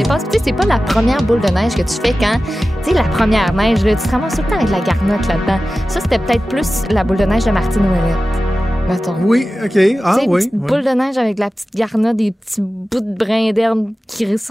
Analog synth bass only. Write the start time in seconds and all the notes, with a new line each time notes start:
0.05 G#1
0.33 G#1
0.62 G#1
0.90 G#1
1.19 G#1
1.48 D#2
1.76 G#1
2.05 G#1
2.33 G#1
2.62 D#1
2.90 D#1
3.19 D#1
3.48 D#1
3.76 A#1
4.05 D#1
4.33 D#1
4.62 D#1
4.90 D#1
5.19 D#1
5.48 D#1
5.76 D#1
6.05 D#1
6.33 D#1
6.62 D#1
6.90 A#1
7.19 D#1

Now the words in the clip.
dépasse. Tu sais, c'est pas la première boule de neige que tu fais quand. Tu sais, la première neige, là, tu te ramasses tout le temps avec de la garnotte là-dedans. Ça, c'était peut-être plus la boule de neige de Martine Ouellette. Mettons. Oui, OK. Ah, une oui. petite oui. boule de neige avec la petite garnotte, des petits bouts de brin d'herbe qui se